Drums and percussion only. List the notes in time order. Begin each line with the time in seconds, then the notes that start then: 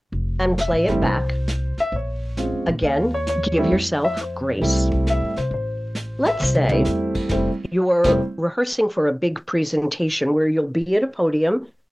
0.13 brush sweep, kick
0.58 snare, hi-hat pedal
0.88 snare
1.03 brush sweep, kick
1.48 snare, hi-hat pedal
1.78 snare
1.92 brush sweep, kick
2.37 snare, hi-hat pedal
2.82 brush sweep, kick
3.27 snare, hi-hat pedal
3.72 brush sweep, kick
4.17 snare, hi-hat pedal
4.62 brush sweep, kick
4.92 kick
5.07 snare, hi-hat pedal
5.36 snare
5.50 brush sweep, kick
5.95 snare, hi-hat pedal
6.25 snare
6.40 mid tom
6.55 mid tom
6.69 mid tom
6.85 snare, hi-hat pedal
7.14 kick, crash
7.29 kick, snare
8.04 kick, snare, crash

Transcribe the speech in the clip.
and play it back. Again, give yourself grace. Let's say you're rehearsing for a big presentation where you'll be at a podium